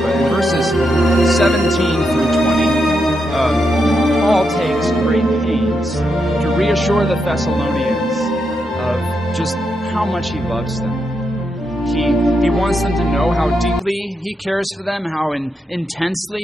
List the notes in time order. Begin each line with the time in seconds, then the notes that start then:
Already playing: E2 A#3 G4 C#5 A#5
0.08 A#3
0.28 G3 G4 G6
0.50 E3
0.71 D#2 C3 F4 C5 F6
0.92 D#3
1.14 G3
1.36 C4
1.56 G3
1.78 D#3
2.00 D#2 C3 D#4 D#5 D#6
2.21 D#3
2.43 G3
2.64 C4
2.86 G3
3.08 D#3
3.29 D#2 D#3 D4 A4 F5 D6
3.50 F3
3.73 A3 G5
3.95 C4
4.17 A3 F5
4.37 F3
4.58 D#2 D#3 C4 D#5 C6
4.81 F3
5.01 A3 C5
5.24 C4
5.46 A3 C5
5.68 F3
5.90 D2 D3 F3 A#4 D5 F5
6.12 F3
6.35 A#3
6.57 D4
6.80 G3 A#3 G5
7.03 F3
7.25 D#2 C3 A3 C5 A5
7.49 D#3
7.73 G3
7.97 C4
8.21 G3 A#3 A#5
8.46 D#3
8.69 F2 C3 A3 A4 A5
8.93 F3
9.17 A3
9.41 C4
9.66 A3
9.90 F3
10.14 C2 C3
10.40 F3
10.63 A3
10.88 C4
11.14 A3
11.38 F3
11.61 A#1 A#2 A#3 D4 F4 D5
12.54 G4
12.99 A#3 F4 D5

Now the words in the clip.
but in verses 17 through 20, um, Paul takes great pains to reassure the Thessalonians of just how much he loves them. He, he wants them to know how deeply he cares for them, how in, intensely